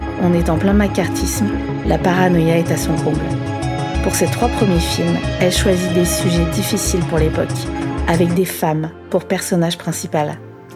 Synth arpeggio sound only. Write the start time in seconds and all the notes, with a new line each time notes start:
0.08 G#2
0.24 G#2
0.40 C#2
0.56 G#2
0.72 C#2
0.88 G#2
1.04 G#2
1.20 C#2
1.36 G#2
1.53 C#2
1.69 C#3
1.85 C#2
2.01 C#3
2.17 C#3
2.33 C#2
2.49 C#3
2.66 G#2
2.82 C#2
2.98 C#3
3.14 C#2
3.30 G#2
3.46 G#2
3.62 C#2
3.78 C#3
3.94 C#2
4.11 G#2
4.27 G#2
4.43 C#2
4.59 C#3
4.75 C#2
4.91 G#2
5.07 G#2
5.23 C#2
5.40 C#3
5.56 C#2
5.72 G#2
5.88 G#2
6.04 C#2
6.21 C#3
6.37 C#2
6.53 G#2
6.69 G#2
6.85 C#2
7.01 C#3
7.17 C#2
7.34 G#2
7.50 G#2
7.66 C#2
7.82 C#3
7.98 C#2
8.14 G#2
8.30 G#2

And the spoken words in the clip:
On est en plein macartisme, la paranoïa est à son comble. Pour ses trois premiers films, elle choisit des sujets difficiles pour l'époque, avec des femmes pour personnages principales.